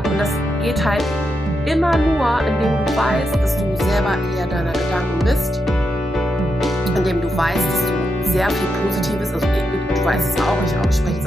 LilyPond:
<<
  \new Staff \with { instrumentName = "Grand piano" } { \time 4/4 \key d \mixolydian \tempo 4 = 64 << { a,4. r4 a''16 g''16 e''8 d''8 | r1 | b,4. r2 r8 | } \\ { <d' g' a' d''>4 <d' g' a' c''>4 <d' g' a' d''>8 <d' g' a' c''>8 <d' g' a' d''>4 | <d' fis' a' b'>4 <d' fis' a' d''>4 <d' fis' a' b'>8 <d' fis' a' b'>8 <d' fis' a' b'>4 | <d' fis' g' b'>4 <d' fis' g' a'>4 <d' fis' g' d''>8 <d' fis' g' b'>8 <d' fis' g' b'>4 | } >> }
  \new Staff \with { instrumentName = "Fretless electric bass" } { \clef bass \time 4/4 \key d \mixolydian d,8. d,16 d,4. d,8 c,8 a,,8 | b,,8. b,,16 b,,4. b,,4 a,,8 | b,,8. b,,16 b,,4. b,,8 a,,8 d,8 | }
  \new DrumStaff \with { instrumentName = "Drums" } \drummode { \time 4/4 tomfh8. tomfh16 sn8 tomfh8 <bd tomfh>8. tomfh16 sn16 tomfh16 bd16 tomfh16 | <bd tomfh>8. tomfh16 sn8 <bd tomfh>8 <bd tomfh>8. tomfh16 sn16 tomfh8 tomfh16 | tomfh8. tomfh16 sn8 tomfh8 <bd tomfh>8. tomfh16 sn16 tomfh16 bd16 tomfh16 | }
>>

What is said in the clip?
Und das geht halt immer nur, indem du weißt, dass du selber Herr deiner Gedanken bist, indem du weißt, dass du sehr viel Positives, also ich- du weißt es auch, ich, auch, ich spreche jetzt